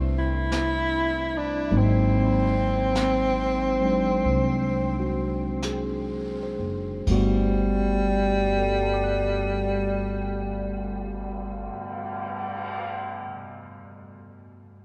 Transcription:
Already playing: upright bass C2, tine electric piano G3 A3 C4 D4 E4 B4
0.19 tenor saxophone E4
0.52 brush sweep, snare, hi-hat pedal
1.38 tenor saxophone D4
1.71 upright bass G#1, tine electric piano F#3 G#3 A#3 C4 D#4, brush sweep
1.77 tenor saxophone C4
2.95 brush sweep, snare, hi-hat pedal
3.81 tine electric piano F#3 G#3 D4
4.25 upright bass C2, brush sweep
5.00 tine electric piano F#4
5.62 tine electric piano G#4, brush sweep, snare, hi-hat pedal
6.43 tine electric piano C5
6.59 upright bass F#1
7.07 upright bass G1, tine electric piano G2 G3 A3, kick, crash
7.11 tenor saxophone G3, tine electric piano B3 F#4
8.58 tine electric piano A4
8.66 tine electric piano D5
8.74 tine electric piano F#5
8.83 tine electric piano A5
8.94 tine electric piano D6
9.04 tine electric piano F#6

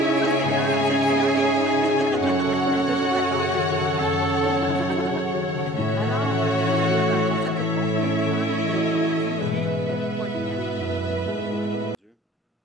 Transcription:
Already playing: grand piano C#2 C#4 D#4, harp C#3 G#3 C#4 G#4, cello section C#3, cello E4, viola section G#4 C#5, violin section E5 G#5
0.00 harp A3, grand piano G#4
0.23 harp G#3, grand piano C#4
0.44 grand piano G#2, harp C#3, cello G#4, violin section G#5
0.68 harp C#4, grand piano G#4
0.89 grand piano C#4, harp G#4
1.11 harp G#3, grand piano G#4
1.33 harp C#4, grand piano C#4
1.56 harp G#3, grand piano D#4
1.78 harp A3, grand piano G#4
2.00 harp G#3, grand piano C#4
2.21 cello section F#2, grand piano F#2, harp F#2, cello F#4, viola section A4 C#5, violin section C#5 F#5
2.44 harp C#3, grand piano A4
2.66 grand piano C#4, harp F#4
2.89 harp C#3, grand piano A4
3.11 harp C#4, grand piano F#4
3.33 harp C#3, grand piano G#4
3.55 harp D#3, grand piano F#4
3.77 harp C#3, grand piano A4
3.99 harp F#2, grand piano C#3, cello A4, violin section A5
4.22 harp C#4, grand piano A4
4.45 grand piano C#4, harp F#4
4.66 harp C#3, grand piano A4
4.89 harp C#4, grand piano F#4
5.11 harp C#3, grand piano G#4
5.33 harp D#3, grand piano F#4
5.56 harp C#3, grand piano A4
5.77 cello section A2, grand piano A2, harp A2, cello F#4, viola section A4 C#5, violin section C#5 E5 F#5
6.01 harp E3, grand piano A4
6.23 grand piano C#4, harp E4
6.46 harp E3, grand piano A4
6.67 harp C#4, grand piano E4
6.90 harp E3, grand piano F#4
7.12 harp F#3, grand piano E4
7.35 harp E3, grand piano A4
7.57 harp A2, grand piano E3, cello E4, viola section A4 C#5, violin section C#5 E5
7.81 harp C#4, grand piano A4
8.03 grand piano C#4, harp E4
8.26 harp E3, grand piano A4
8.48 harp C#4, grand piano E4, violin section D#5
8.72 harp E3, grand piano F#4
8.94 harp F#3, grand piano E4
9.17 harp E3, grand piano A4
9.40 cello section G#2, harp B2, grand piano G#3, cello B3, viola section B4, violin section B4 E5
9.64 harp G#3, grand piano B4
9.88 grand piano B3, harp E4
10.12 harp G#3
10.34 cello section G#2, harp B3, grand piano E4
10.58 harp G#3, grand piano F#4
10.80 cello section F#2, harp A3, grand piano E4
11.04 harp G#3, grand piano B4
11.27 cello section G#2, grand piano G#3
11.51 harp B3, grand piano E4
11.74 cello section A2, grand piano B3, harp E4

